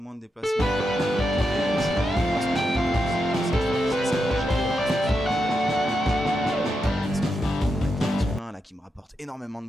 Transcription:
0.44 A4
0.60 G2 D3 G3 B3 D4 B4, kick, open hi-hat
0.79 G2 D3 G3 B3 D4 B4
0.99 G2 D3 G3 B3 D4, snare, open hi-hat
1.19 G2 D3 G3 B3 D4 D5, kick
1.38 G2 D3 G3 B3 D4 D5, kick, open hi-hat
1.58 G2 D3 G3 B3 D4
1.77 G2 D3 G3 B3 D4 D5, snare, open hi-hat
1.97 G2 D3 G3 B3 D4 F5, kick
2.16 F2 C3 F3 A3 C4, kick, open hi-hat
2.36 F2 C3 F3 A3 C4
2.55 F2 C3 F3 A3 C4 G5, snare, open hi-hat
2.74 F2 C3 F3 A3 C4 F5, kick
2.93 F2 C3 F3 A3 C4, kick, open hi-hat
3.13 F2 C3 F3 A3 C4
3.32 F2 C3 F3 A3 C4, snare, open hi-hat
3.52 C3 G3 C4 E4 A4, kick
3.72 C3 G3 C4 E4, open hi-hat
3.90 C3 G3 C4 E4 B4
4.10 C3 G3 C4 E4, snare, open hi-hat
4.30 C3 G3 C4 E4 B4, kick
4.49 C3 G3 C4 E4 C5, kick, open hi-hat
4.69 C3 G3 C4 E4
4.79 D5
4.89 C3 G3 C4 E4, snare, open hi-hat
5.07 D3 F#3 A3 D4 E5, kick
5.27 D3 F#3 A3 D4 F#5, snare
5.47 D3 F#3 A3 D4, snare
5.67 D3 F#3 A3 D4, snare
5.86 D3 F#3 A3 D4, snare
6.05 D3 F#3 A3 D4, kick, snare
6.25 D3 F#3 A3 D4, snare
6.44 D3 F#3 A3 D4, snare
6.63 D3 F#3 A3 D4, snare
6.83 G1 G2 D3 G3, kick, crash
7.03 G1 G2 D3, open hi-hat
7.22 G1 G2 D3, snare, open hi-hat
7.42 G1 G2 D3 G3, kick, open hi-hat
7.61 G1 G2 D3, kick, open hi-hat
7.81 G1 G2 D3, kick, open hi-hat
8.00 G1 G2 D3 G3, snare, open hi-hat
8.20 F#1 G2 D3, kick, open hi-hat

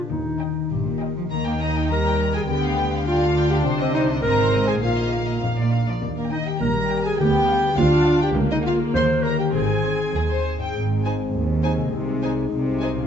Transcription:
Already playing: A#2 D4 B4
0.09 D#2 D#3 D#4
0.40 D#4 D#5 G5
0.70 A#1 G2 G4
0.85 A#2
1.01 D#4 A#4 D#5 G5
1.17 F3
1.31 D#2 D#3 A#3 A#5
1.45 A#3 A#4 G5
1.61 D#4 D#5 A#5
1.76 G5
1.90 G3 A#4 A#5
2.06 G5
2.20 G4 A#5
2.34 G#4 G5 G#5
2.49 D2 D3 B3 G4 G5
2.64 F5
2.79 G3 G5
2.94 F5
3.07 D4 F4 F5 G5
3.22 F5
3.36 B4 G5
3.51 G4 F5 G5
3.65 C2 C3 C5
3.80 C4 C5 D#5
3.94 D#4 C5 D#5
4.08 D#5
4.22 G#1 G#2 C4 A#4 D#5 A#5
4.38 C5
4.53 D#4 C5 D#5
4.67 G#4 C5 G#5
4.82 A#1 A#2 A#3 F4 F5
4.97 D#5
5.12 D#4 A#4 F5
5.27 D#5
5.42 F2 A#2 F5
5.57 A#2 D5
5.72 D4 A#4 F5
5.87 F3 D5
6.02 D#2 D#3
6.17 A#3 A#4
6.30 D#4 D#5 G5
6.46 G4 G5
6.61 A#1 A#2 G3 A#4 A#5
6.91 G4 G5
7.05 G#4 G#5
7.19 D2 D3 B3 G4 G5
7.49 G3 F5
7.72 G4
7.77 D2 D4 F4 F5
8.07 B4 F5
8.22 G4 G5
8.36 C#2 C#3 A#3
8.52 D#4 D#5
8.65 F4 A#4 F5
8.94 D#2 D#3 C5 C6
9.23 D#4 G4 A#4 C#5 A#5
9.40 G4 G5
9.54 G#1 G#2 C4 G#4 G#5
9.84 C4 C5
10.15 D#2 D#4 G#4
10.30 C5
10.46 G#4
10.58 G#2 G5
10.63 C4
10.67 D#4
10.72 G#1 G#2 G#3 C4 G#4
11.05 D#4 C5 G#5
11.34 D#2
11.64 D#4 C5 G#5
11.76 C3
11.80 C4
11.85 D#4
11.89 C2 C3 G#4
11.94 D#4
12.23 D#4 C5 G#5
12.52 C2 C3
12.81 D#4 C5 G#5
12.93 A#2
12.98 C#4
13.02 F4

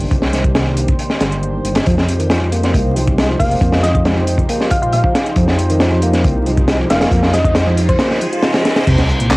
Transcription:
Already playing: D#3 A#3 D4 G4 C5
0.00 closed hi-hat
0.11 C2, kick, closed hi-hat
0.22 snare
0.33 snare, closed hi-hat
0.44 kick, closed hi-hat
0.55 snare, closed hi-hat
0.77 closed hi-hat
0.88 kick, closed hi-hat
0.99 closed hi-hat
1.10 snare
1.20 G1, snare, closed hi-hat
1.32 closed hi-hat
1.43 closed hi-hat
1.65 G1, closed hi-hat
1.75 snare, closed hi-hat
1.86 F2 F3 G#3 D#4 G4, kick, closed hi-hat
1.98 snare
2.08 closed hi-hat
2.19 D#3, closed hi-hat
2.30 F3, snare, closed hi-hat
2.41 F3
2.52 A#3, closed hi-hat
2.63 snare, closed hi-hat
2.74 C2, kick, closed hi-hat
2.96 F3, closed hi-hat
3.07 kick, closed hi-hat
3.18 G#3, snare, closed hi-hat
3.29 F3
3.39 F1 A#3 F5, kick, closed hi-hat, open hi-hat
3.51 closed hi-hat
3.61 F2 A#3, kick, closed hi-hat
3.72 snare
3.83 F3 D#5, snare, closed hi-hat
3.94 D#5, kick, closed hi-hat
4.05 G#3, snare, closed hi-hat
4.17 F3
4.27 closed hi-hat
4.38 kick, closed hi-hat
4.49 A#3, closed hi-hat
4.61 snare
4.71 F3 F5, kick, closed hi-hat
4.82 A#2 F4 F5, closed hi-hat
4.93 A#2 F5, closed hi-hat
5.04 F3, kick
5.15 snare, closed hi-hat
5.26 closed hi-hat
5.36 F2 F3, kick, closed hi-hat, riser
5.48 snare
5.59 closed hi-hat
5.70 D#3, closed hi-hat
5.80 F3, snare, closed hi-hat
5.92 F3
6.02 A#3, closed hi-hat
6.13 snare, closed hi-hat
6.24 C2, kick, closed hi-hat
6.46 F3, closed hi-hat
6.57 kick, closed hi-hat
6.68 G#3, snare, closed hi-hat
6.79 F3
6.90 F1 A#3 F5, snare, closed hi-hat
7.01 snare, closed hi-hat
7.11 F2 A#3, kick, closed hi-hat
7.23 snare
7.33 F3 D#5, snare, closed hi-hat
7.45 D#5, kick, closed hi-hat
7.55 G#3, snare, closed hi-hat
7.67 F3
7.77 closed hi-hat
7.89 C5, kick, closed hi-hat
7.99 A#3 C5, snare, closed hi-hat
8.11 snare
8.21 F3, closed hi-hat
8.33 F4, closed hi-hat
8.43 snare, closed hi-hat
8.54 F3, snare, closed hi-hat
8.65 snare, closed hi-hat
8.76 snare, closed hi-hat
8.87 C2 C3 D#3 A#3 D4 G4 C5, kick, closed hi-hat, crash, sub drop
8.98 snare, closed hi-hat
9.09 closed hi-hat
9.20 A#2, closed hi-hat
9.30 C3, snare, clap, closed hi-hat

